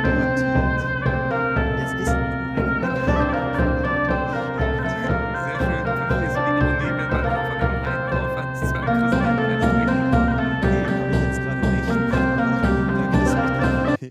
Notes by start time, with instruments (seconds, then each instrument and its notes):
Already playing: pipe organ C3
0.04 viola da gamba C4, lute C4, bagpipes C5, frame drum
0.11 viola da gamba D4
0.18 viola da gamba C4
0.55 frame drum
0.81 frame drum
1.02 pipe organ C3, bagpipes D5, frame drum
1.06 lute C4, bagpipes C5
1.31 lute A#3, bagpipes A#4
1.56 lute A3, bagpipes A4, frame drum
1.81 frame drum
2.07 lute A#3, bagpipes A#4, frame drum
2.57 frame drum
2.82 lute C4, bagpipes C5, frame drum
2.90 lute C4
2.96 lute C4
3.07 lute D4, bagpipes D5, frame drum
3.16 bagpipes C5 E5
3.22 lute C4
3.29 bagpipes A#4 D5
3.34 lute A#3
3.53 lute D4, bagpipes D5
3.58 lute C4, bagpipes C5, frame drum
3.83 lute D4, bagpipes D5, frame drum
4.08 lute C4, bagpipes C5, frame drum
4.33 lute A#3, bagpipes A#4
4.58 lute A3, bagpipes A4, frame drum
4.79 bagpipes C5
4.83 lute A3, bagpipes A4, frame drum
5.04 lute C4
5.09 pipe organ C3, lute A#3, bagpipes A#4, frame drum
5.34 bagpipes C5
5.55 bagpipes D5
5.59 lute C4, bagpipes C5, frame drum
5.85 lute A#3, bagpipes A#4, frame drum
6.10 lute C4, bagpipes C5, frame drum
6.35 lute D4, bagpipes D5
6.60 lute C4, bagpipes C5, frame drum
6.80 bagpipes A#4 D5
6.86 frame drum
7.09 lute C4, bagpipes C5, frame drum
7.23 lute A#3, bagpipes A4 A#4
7.29 lute A#3, bagpipes A#4
7.36 bagpipes A4
7.60 lute A#3, bagpipes A#4, frame drum
7.86 lute C4, bagpipes C5, frame drum
8.08 bagpipes C5 D5
8.12 lute C4, frame drum
8.62 frame drum
8.83 bagpipes A#4 D5
8.87 lute A#3, viola da gamba A#3, frame drum
9.12 pipe organ C3, lute C4, viola da gamba C4, bagpipes C5, riq, frame drum
9.20 bagpipes D5
9.25 lute A#3, viola da gamba A#3, bagpipes A#4
9.38 lute A3, viola da gamba A3, bagpipes A4
9.61 lute A#3, viola da gamba A#3, bagpipes A#4, riq, frame drum
9.87 viola da gamba C4, lute C4, bagpipes C5, riq, frame drum
10.12 lute A#3, viola da gamba A#3, bagpipes A#4, riq, frame drum
10.28 bagpipes A#4 C5
10.38 lute A3, viola da gamba A3, bagpipes A4
10.62 lute G3, viola da gamba G3, bagpipes G4, riq, frame drum
10.85 lute G3, viola da gamba G3, bagpipes G4 A4, riq, frame drum
11.13 riq, frame drum
11.62 riq, frame drum
11.87 lute A#3, viola da gamba A#3, bagpipes A#4, riq, frame drum
11.95 viola da gamba A3
12.01 viola da gamba A#3
12.11 viola da gamba C4, lute C4, bagpipes C5 D5, riq, frame drum
12.37 viola da gamba A#3, lute A#3, bagpipes A#4, riq, frame drum
12.61 viola da gamba G3, lute G3, bagpipes G4, riq, frame drum
12.88 bagpipes C5, frame drum
13.12 pipe organ C3, viola da gamba D4, lute D4, bagpipes D5, riq, frame drum
13.25 viola da gamba C4, lute C4, bagpipes C5
13.30 lute C4, bagpipes A#4 C5
13.37 lute A#3, bagpipes A#4
13.59 lute C4, bagpipes D5, frame drum
13.63 viola da gamba C4, bagpipes C5, riq
13.85 viola da gamba D4, lute D4, bagpipes D5 E5, riq